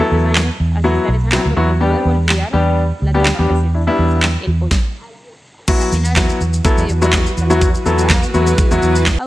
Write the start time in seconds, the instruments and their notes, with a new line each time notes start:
0.00 grand piano F#3 B3 E4 A4
0.11 fingered electric bass E2
0.35 snare, clap
0.60 fingered electric bass E2
0.84 grand piano F#3 B3 E4 F#4
1.08 fingered electric bass B1
1.32 grand piano F#3 B3 E4 F#4, snare, clap
1.45 fingered electric bass D2
1.56 fingered electric bass E2, grand piano F#3 B3 E4 F#4
1.80 grand piano G3 B3 D4 G4
2.05 fingered electric bass E2
2.29 snare, clap
2.53 fingered electric bass E2, grand piano G3 B3 D4 G4
3.02 fingered electric bass D2
3.14 grand piano G3 B3 D4 G4
3.26 snare, clap
3.39 fingered electric bass E2, grand piano G3 B3 D4 G4
3.50 fingered electric bass E2
3.74 grand piano D4 E4
3.87 grand piano G3 B3 D4 E4
3.99 fingered electric bass E2
4.23 snare, clap
4.47 fingered electric bass E2
4.71 kick, snare
5.68 ambient pad E3 E4 F#4 B4, grand piano F#3 B3 E4 F#4, kick, crash, shaker
5.81 shaker
5.92 fingered electric bass E2, shaker
6.05 shaker
6.16 grand piano F#3 B3 E4 F#4, kick, snare, clap, shaker
6.29 shaker
6.40 fingered electric bass E2, shaker
6.53 shaker
6.64 grand piano F#3 B3 E4 A4, kick, shaker
6.77 fingered electric bass E2, shaker
6.89 fingered electric bass E2, shaker
7.02 grand piano F#3 B3 E4 F#4, shaker
7.13 kick, snare, clap, shaker
7.26 shaker
7.37 fingered electric bass E2, shaker
7.50 grand piano F#3 B3 E4 F#4, shaker
7.61 kick, shaker
7.75 shaker
7.85 fingered electric bass E2, grand piano F#3 B3 E4 A4, shaker
7.98 shaker
8.10 kick, snare, clap, shaker
8.23 shaker
8.34 fingered electric bass E2, grand piano F#3 B3 E4 F#4, shaker
8.47 shaker
8.58 kick, shaker
8.71 fingered electric bass E2, grand piano F#3 B3 E4 F#4, shaker
8.82 fingered electric bass E2, shaker
8.95 shaker
9.06 kick, snare, clap, shaker